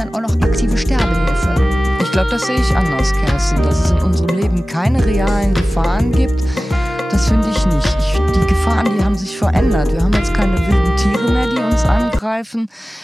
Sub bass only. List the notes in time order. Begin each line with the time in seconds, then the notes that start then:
0.29 D#2
0.42 F1
0.86 G1
1.14 F1
1.43 A#1
1.56 C2
2.57 A#1
2.99 G1
3.28 G1
3.57 D#2
3.85 D#2
4.86 D#2
4.99 F1
5.43 G1
5.71 F1
6.00 A#1
6.13 C2
7.14 A#1
7.56 G1
7.85 G1
8.13 D#2
8.42 D#2
9.43 D#2
9.56 F1
10.00 G1
10.28 F1
10.57 A#1
10.71 C2
11.71 A#1
12.14 G1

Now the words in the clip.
dann auch noch aktive Sterbehilfe. Ich glaube, das sehe ich anders, Kerstin, dass es in unserem Leben keine realen Gefahren gibt. Das finde ich nicht. Ich, die Gefahren, die haben sich verändert. Wir haben jetzt keine wilden Tiere mehr, die uns angreifen.